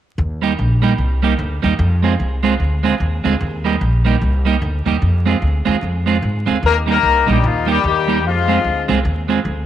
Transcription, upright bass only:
0.18 0.52 D#2 loud
0.59 0.93 A#1 medium
0.98 1.33 C2 medium
1.39 1.60 D2 loud
1.64 1.77 D#2 medium
1.79 2.13 F2 loud
2.20 2.54 C2 medium
2.60 2.94 D2 medium
3.00 3.21 D#2 loud
3.25 3.38 D2 medium
3.41 3.75 D#2 loud
3.81 4.15 A#1 medium
4.21 4.55 C2 medium
4.62 4.82 D2 loud
4.86 4.99 D#2 medium
5.02 5.36 F2 loud
5.42 5.63 D2 loud
5.67 5.80 D#2 medium
5.82 6.16 F2 medium
6.22 6.43 G#2 loud
6.47 6.60 D2 medium
6.63 6.97 D#2 loud
7.03 7.24 C2 medium
7.28 7.41 A#1 medium
7.44 7.77 D#2 loud
7.84 8.25 D#2 medium
8.25 8.58 F2 loud
8.64 8.85 D2 medium
8.89 9.02 C2 medium
9.05 9.39 D#2 loud
9.45 9.65 D2 loud

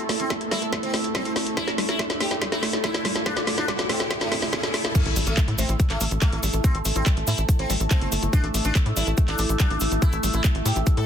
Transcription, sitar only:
0.20 0.33 C4 loud
0.51 0.65 E4 medium
0.83 0.96 C4 loud
1.15 1.32 C4 medium
1.57 1.70 E4 loud
1.89 2.02 E4 medium
2.20 2.34 G4 medium
2.52 2.65 E4 medium
2.84 3.01 E4 medium
3.26 3.39 D4 loud
3.58 3.71 D4 loud
3.89 4.03 C4 loud
4.21 4.34 A3 loud
4.53 4.70 A3 loud
4.95 5.08 A3 loud
5.27 5.40 A3 medium
5.58 5.72 C4 medium
5.90 6.03 A3 medium
6.22 6.39 A3 loud
6.64 6.77 C4 loud
6.96 7.09 C4 medium
7.27 7.41 E4 medium
7.59 7.72 C4 medium
7.91 8.08 C4 medium
8.33 8.46 D4 loud
8.65 8.78 D4 loud
8.97 9.10 E4 medium
9.28 9.41 D4 loud
9.60 9.77 D4 medium
10.02 10.15 E4 loud
10.34 10.47 E4 loud
10.66 10.79 G4 loud
10.97 11.06 A4 medium

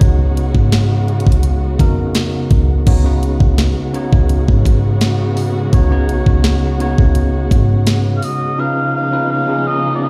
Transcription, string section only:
0.00 2.84 C#3 medium
0.00 2.84 G#3 medium
0.00 2.83 B3 medium
0.00 2.83 F#4 medium
2.86 8.54 C#3 medium
2.86 8.55 G#3 medium
2.86 8.54 B3 medium
2.86 8.55 F#4 medium
8.58 10.09 C#3 medium
8.58 10.09 F3 medium
8.58 10.09 B3 medium
8.58 10.09 D#4 medium

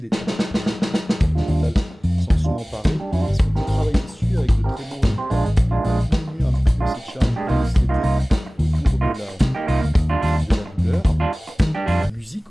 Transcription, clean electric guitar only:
1.20 muted clean electric guitar stroke soft
1.35 1.46 G3 medium
1.35 1.47 D4 medium
1.35 1.48 F4 medium
1.48 1.61 G3 medium
1.48 1.61 D4 medium
1.48 1.62 F4 medium
1.64 muted clean electric guitar stroke soft
1.75 muted clean electric guitar stroke soft
1.90 muted clean electric guitar stroke soft
2.18 muted clean electric guitar stroke soft
2.30 muted clean electric guitar stroke soft
2.44 2.55 G3 medium
2.44 2.56 D4 medium
2.44 2.57 F4 medium
2.56 muted clean electric guitar stroke soft
2.73 muted clean electric guitar stroke soft
2.84 muted clean electric guitar stroke soft
3.00 3.11 G3 soft
3.00 3.11 D4 medium
3.00 3.10 G4 medium
3.12 3.33 G3 medium
3.12 3.27 D4 medium
3.12 3.25 F4 medium
3.27 muted clean electric guitar stroke soft
3.39 muted clean electric guitar stroke soft
3.55 3.65 C4 medium
3.55 3.67 G4 medium
3.55 3.68 A#4 medium
3.67 3.80 C4 medium
3.67 3.81 G4 medium
3.67 3.81 A#4 medium
3.82 muted clean electric guitar stroke soft
3.94 muted clean electric guitar stroke soft
4.09 muted clean electric guitar stroke soft
4.38 muted clean electric guitar stroke soft
4.50 muted clean electric guitar stroke soft
4.64 4.75 C4 medium
4.64 4.75 G4 medium
4.64 4.76 A#4 medium
4.76 muted clean electric guitar stroke soft
4.91 muted clean electric guitar stroke soft
5.03 muted clean electric guitar stroke soft
5.18 5.30 C4 soft
5.18 5.29 G4 medium
5.18 5.29 C5 medium
5.30 5.47 G#3 medium
5.30 5.45 D4 medium
5.30 5.44 F4 medium
5.45 muted clean electric guitar stroke soft
5.57 muted clean electric guitar stroke soft
5.71 5.82 G#3 medium
5.71 5.83 D4 medium
5.71 5.84 F4 medium
5.84 5.98 G#3 medium
5.84 5.98 D4 medium
5.84 5.98 F4 medium
5.99 muted clean electric guitar stroke soft
6.11 muted clean electric guitar stroke soft
6.28 muted clean electric guitar stroke soft
6.54 muted clean electric guitar stroke soft
6.66 muted clean electric guitar stroke soft
6.81 6.92 G#3 medium
6.81 6.93 D4 medium
6.81 6.93 F4 medium
7.08 muted clean electric guitar stroke medium
7.20 muted clean electric guitar stroke soft
7.36 7.47 G#3 soft
7.36 7.48 D4 medium
7.36 7.47 G4 medium
7.47 7.65 A#3 medium
7.47 7.63 D#4 medium
7.47 7.61 F4 medium
7.62 muted clean electric guitar stroke soft
7.74 muted clean electric guitar stroke soft
7.89 8.02 A#3 medium
7.89 8.03 D#4 medium
7.89 8.03 F4 medium
8.03 8.17 A#3 soft
8.03 8.17 D#4 medium
8.03 8.17 F4 medium
8.18 muted clean electric guitar stroke soft
8.30 muted clean electric guitar stroke soft
8.46 muted clean electric guitar stroke soft
8.73 muted clean electric guitar stroke soft
8.85 muted clean electric guitar stroke soft
9.01 9.11 A#3 medium
9.01 9.12 D#4 medium
9.01 9.12 F4 medium
9.28 muted clean electric guitar stroke soft
9.40 muted clean electric guitar stroke soft
9.55 9.65 A#3 medium
9.55 9.66 D#4 medium
9.55 9.66 G4 medium
9.67 9.84 A#3 medium
9.67 9.81 D#4 medium
9.67 9.81 F4 medium
9.82 muted clean electric guitar stroke soft
9.94 muted clean electric guitar stroke soft
10.10 10.20 G3 medium
10.10 10.21 D4 medium
10.10 10.21 F4 medium
10.21 10.35 G3 medium
10.21 10.36 D4 medium
10.21 10.35 F4 medium
10.37 muted clean electric guitar stroke soft
10.50 muted clean electric guitar stroke soft
10.66 muted clean electric guitar stroke soft
10.93 muted clean electric guitar stroke soft
11.05 muted clean electric guitar stroke soft
11.20 11.31 G3 medium
11.20 11.31 D4 medium
11.20 11.32 F4 medium
11.47 muted clean electric guitar stroke soft
11.60 muted clean electric guitar stroke soft
11.75 11.85 G3 soft
11.75 11.85 D4 medium
11.75 11.85 G4 medium
11.86 12.03 G3 medium
11.86 12.02 D4 medium
11.86 12.01 F4 medium
12.02 muted clean electric guitar stroke soft

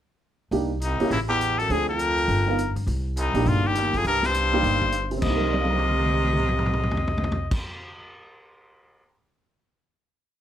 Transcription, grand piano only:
0.51 0.68 A#3 medium
0.51 0.69 D4 medium
0.51 0.69 D#4 soft
0.51 0.69 G4 medium
1.00 1.10 A#3 medium
1.00 1.10 C#4 medium
1.00 1.10 E4 medium
1.00 1.11 G4 medium
1.70 1.87 C4 soft
1.70 1.87 D4 soft
1.70 1.87 F4 soft
1.70 1.87 G#4 medium
2.47 2.57 B3 medium
2.47 2.57 D#4 medium
2.47 2.58 F4 medium
2.47 2.58 A#4 medium
3.34 3.73 A#3 medium
3.34 3.73 D4 medium
3.34 3.73 D#4 medium
3.34 3.74 G4 medium
4.52 4.91 A#3 medium
4.52 4.91 D4 medium
4.52 4.91 D#4 medium
4.52 4.91 G4 medium
5.11 7.51 C3 medium
5.17 7.54 C4 medium
5.24 7.57 A#3 medium
5.30 7.60 D#4 medium
5.37 7.64 A#4 medium
5.53 7.53 D5 soft
5.61 7.57 F5 soft
5.69 7.61 A#5 soft
5.78 7.66 D6 soft
5.88 7.71 F6 soft
5.99 7.76 A#6 soft
6.10 7.82 D7 soft

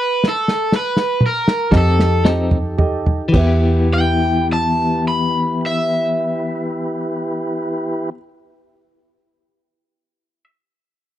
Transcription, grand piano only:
1.71 2.11 G4 medium
1.71 2.11 A4 medium
1.71 2.12 D#5 medium
2.25 2.65 G4 medium
2.25 2.65 A4 soft
2.25 2.66 D#5 medium
2.78 3.20 G4 medium
2.78 3.20 A4 medium
2.78 3.20 D#5 medium
3.32 8.10 G4 medium
3.32 8.13 B4 medium
3.37 8.15 E5 medium

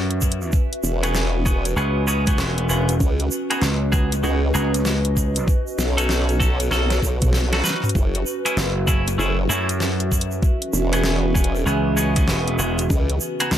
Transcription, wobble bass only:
0.83 1.75 E1 medium
3.00 3.29 C#2 medium
4.24 4.53 C#2 loud
5.78 6.69 B1 medium
6.71 7.01 B1 loud
7.02 7.62 B1 medium
7.95 8.24 F#1 loud
9.18 9.48 F#1 loud
10.73 11.64 E1 medium
12.90 13.19 C#2 medium

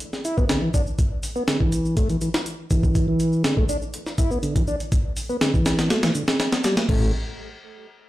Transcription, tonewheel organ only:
0.25 0.37 E4 medium
0.37 0.45 B3 loud
0.49 0.61 D3 medium
0.62 0.70 E3 loud
0.74 0.82 D4 medium
1.36 1.43 B3 loud
1.48 1.59 D3 medium
1.60 1.96 E3 medium
1.97 2.08 A3 medium
2.10 2.17 E3 medium
2.21 2.30 E3 medium
2.71 3.07 E3 medium
3.08 3.43 E3 loud
3.44 3.56 D3 medium
3.57 3.65 A3 medium
3.69 3.77 D4 medium
4.18 4.30 E4 medium
4.31 4.39 B3 loud
4.43 4.54 D3 medium
4.56 4.63 E3 loud
4.68 4.76 D4 medium
5.29 5.37 B3 loud
5.41 5.53 D3 medium
5.54 5.89 E3 medium
5.90 6.02 A3 medium
6.03 6.11 E3 medium
6.15 6.23 D3 medium
6.64 6.76 G3 loud
6.89 7.12 A3 medium

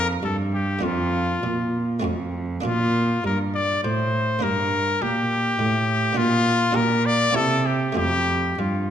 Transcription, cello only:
0.00 0.22 F2 medium
0.23 0.82 G2 medium
0.84 1.42 F2 medium
1.43 2.05 A#2 medium
2.04 2.65 F2 medium
2.65 3.24 A#2 medium
3.25 3.83 G2 medium
3.85 4.43 A2 medium
4.44 5.01 G2 medium
5.03 5.59 A#2 medium
5.60 6.17 A2 medium
6.18 6.75 A#2 medium
6.76 7.34 A#2 medium
7.36 7.96 C3 medium
7.97 8.58 F2 medium
8.59 8.90 G2 medium

